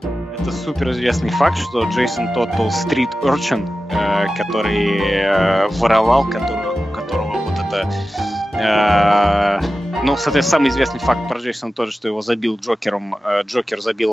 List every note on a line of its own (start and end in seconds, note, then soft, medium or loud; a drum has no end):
0.02 0.25 A#1 medium
0.02 0.71 A#2 loud
0.02 0.58 F3 medium
0.02 0.58 A#3 soft
0.02 0.58 D4 medium
0.26 muted upright bass stroke medium
0.37 0.61 C2 loud
0.37 0.59 F3 loud
0.37 0.60 A#3 medium
0.37 0.60 D4 loud
0.37 0.59 F4 loud
0.60 0.74 D4 medium
0.60 0.73 F4 medium
0.60 muted upright bass stroke medium
0.75 0.96 D2 medium
0.75 1.43 F2 loud
0.96 muted upright bass stroke medium
1.09 1.31 D#2 loud
1.09 1.30 F3 medium
1.09 1.31 A#3 medium
1.09 1.31 D4 medium
1.09 1.30 F4 loud
1.31 1.45 D4 medium
1.31 1.44 F4 medium
1.31 1.45 A#5 loud
1.31 muted upright bass stroke medium
1.45 1.66 F2 loud
1.45 2.13 A#2 loud
1.45 1.80 C6 medium
1.67 muted upright bass stroke medium
1.80 2.01 G#2 loud
1.80 2.01 F3 medium
1.80 2.02 A#3 medium
1.80 2.02 D4 medium
1.80 2.01 F4 loud
1.80 2.02 A#5 loud
2.02 2.84 F3 medium
2.02 2.85 A#3 medium
2.02 2.85 D4 medium
2.02 2.16 D4 medium
2.02 2.15 F4 medium
2.02 2.16 G5 loud
2.02 muted upright bass stroke medium
2.16 2.84 F2 medium
2.16 2.36 A#2 medium
2.16 2.50 F5 loud
2.38 muted upright bass stroke soft
2.48 2.72 G2 loud
2.48 2.72 F3 medium
2.48 2.51 F#5 medium
2.53 2.73 A#3 medium
2.53 2.73 D4 loud
2.53 2.72 F4 loud
2.53 2.73 G5 loud
2.73 2.87 D4 medium
2.73 2.86 F4 medium
2.73 3.76 A#4 loud
2.73 muted upright bass stroke medium
2.86 3.07 F2 medium
2.86 3.55 A#2 medium
2.86 4.24 F3 medium
2.86 4.24 A#3 medium
2.86 4.24 D4 medium
3.08 muted upright bass stroke soft
3.21 3.43 D#2 loud
3.21 3.42 F3 medium
3.21 3.43 A#3 loud
3.21 3.43 D4 medium
3.21 3.42 F4 loud
3.43 3.57 D4 soft
3.43 3.56 F4 medium
3.55 3.78 D2 medium
3.55 4.24 F2 medium
3.79 muted upright bass stroke soft
3.90 4.13 C#2 loud
3.90 4.13 F3 medium
3.90 4.13 A#3 medium
3.90 4.13 D4 medium
3.90 4.12 F4 loud
3.90 3.92 A5 medium
3.94 4.15 A#5 loud
4.13 4.28 D4 medium
4.13 4.27 F4 medium
4.13 4.28 C#6 medium
4.13 muted upright bass stroke medium
4.24 4.48 C2 medium
4.24 4.96 F2 loud
4.24 4.27 G5 medium
4.29 4.50 G#5 loud
4.48 4.70 F3 medium
4.48 4.71 A3 medium
4.48 4.71 C4 medium
4.48 4.63 C#6 loud
4.48 muted upright bass stroke soft
4.62 4.85 A#1 loud
4.62 4.97 F3 medium
4.62 4.97 A3 medium
4.62 4.97 C4 loud
4.62 4.98 F4 loud
4.62 4.85 G#5 loud
4.86 4.99 C#6 medium
4.86 muted upright bass stroke medium
4.98 5.21 A1 medium
4.98 5.67 C3 medium
4.98 5.66 C5 medium
4.98 5.68 A5 loud
5.21 muted upright bass stroke medium
5.33 5.56 G1 loud
5.33 5.55 F3 medium
5.33 5.55 A3 medium
5.33 5.55 C4 loud
5.33 5.55 F4 medium
5.56 5.70 C4 medium
5.56 5.69 F4 medium
5.56 muted upright bass stroke medium
5.69 5.92 A1 medium
5.69 6.37 F2 loud
5.89 5.91 B5 medium
5.89 muted upright bass stroke medium
5.94 6.04 C6 loud
6.04 6.27 A#1 loud
6.04 6.39 F3 medium
6.04 6.39 A3 medium
6.04 6.39 C4 loud
6.04 6.40 F4 loud
6.04 6.40 C6 loud
6.27 7.08 F3 medium
6.27 7.08 A3 medium
6.27 7.08 C4 medium
6.27 muted upright bass stroke medium
6.37 6.62 C2 medium
6.37 6.74 C3 medium
6.37 6.40 E5 medium
6.42 6.63 F5 loud
6.63 6.97 C5 medium
6.63 muted upright bass stroke medium
6.76 6.97 D2 loud
6.76 7.10 D3 medium
6.98 7.11 D5 loud
6.98 muted upright bass stroke medium
7.08 7.33 D#2 medium
7.08 7.37 D#3 medium
7.08 7.37 G3 medium
7.08 7.32 A#3 medium
7.08 7.11 B4 medium
7.12 7.80 D#3 loud
7.12 7.33 C5 loud
7.33 8.01 A#3 loud
7.33 8.03 G4 loud
7.33 muted upright bass stroke medium
7.46 7.68 F2 loud
7.46 7.68 G3 medium
7.46 7.68 A#3 medium
7.46 7.68 D#4 loud
7.46 7.67 G4 medium
7.68 7.82 D#4 soft
7.68 7.81 G4 medium
7.82 8.04 G2 medium
7.82 8.17 D3 medium
8.04 muted upright bass stroke medium
8.14 8.38 G#2 loud
8.14 8.52 C3 medium
8.14 8.17 F#5 medium
8.19 8.53 G5 loud
8.39 muted upright bass stroke medium
8.53 8.74 A#2 medium
8.53 9.21 A#2 medium
8.53 8.75 F5 medium
8.74 8.96 D3 medium
8.74 8.96 F3 medium
8.74 8.96 A#3 medium
8.74 8.89 D5 loud
8.74 muted upright bass stroke medium
8.88 9.09 D#2 loud
8.88 9.10 F3 medium
8.88 9.10 A#3 medium
8.88 9.11 D4 loud
8.88 9.09 F4 medium
8.88 9.11 C5 medium
9.10 9.24 D4 medium
9.10 9.24 F4 medium
9.10 9.24 A#4 loud
9.10 muted upright bass stroke medium
9.23 9.45 D2 medium
9.23 9.93 F2 medium
9.46 muted upright bass stroke medium
9.59 9.81 C2 loud
9.59 9.81 F3 medium
9.59 9.82 A#3 medium
9.59 9.82 D4 loud
9.59 9.80 F4 loud
9.82 9.96 D4 medium
9.82 9.95 F4 medium
9.82 muted upright bass stroke medium
9.93 10.16 A#1 medium
9.93 10.15 G#4 loud
9.93 10.08 D5 loud
9.93 10.08 F5 medium
9.93 10.09 A#5 loud
10.15 10.28 A#4 medium
10.15 10.25 D5 medium
10.15 10.26 F5 medium
10.15 10.26 A#5 medium
10.15 muted upright bass stroke medium
10.29 10.52 G#1 loud
10.29 10.51 F3 medium
10.29 10.52 A#3 medium
10.29 10.52 D4 medium
10.29 10.51 F4 medium
10.29 10.51 C#5 medium
10.29 10.44 D5 medium
10.29 10.44 F5 medium
10.29 10.44 C6 medium
10.51 10.67 D4 medium
10.51 10.66 F4 medium
10.51 10.86 A#4 loud
10.51 10.61 D5 medium
10.51 10.61 F5 medium
10.51 10.61 A#5 medium
10.51 muted upright bass stroke medium
10.65 10.88 A#1 medium
10.65 11.32 F2 medium
10.65 10.79 D5 medium
10.65 10.79 F5 medium
10.65 10.80 A#5 medium
10.87 10.96 D5 loud
10.87 10.96 F5 medium
10.87 10.97 C6 loud
10.87 muted upright bass stroke medium
11.01 11.24 C2 medium
11.01 11.23 F3 medium
11.01 11.23 A#3 medium
11.01 11.23 D4 loud
11.01 11.23 F4 medium
11.01 11.15 D5 loud
11.01 11.15 F5 loud
11.01 11.15 A#5 loud
11.22 11.32 D4 medium
11.22 11.32 F4 medium
11.22 11.31 D5 medium
11.22 11.32 F5 medium
11.22 11.32 A#5 loud
11.22 muted upright bass stroke medium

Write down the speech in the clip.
Это супер известный факт, что Джейсон тот был стрит Urchin, э, который э, воровал, который, у которого вот это Э, ну, соответственно, самый известный факт про Джейсона тоже, что его забил Джокером, э, Джокер забил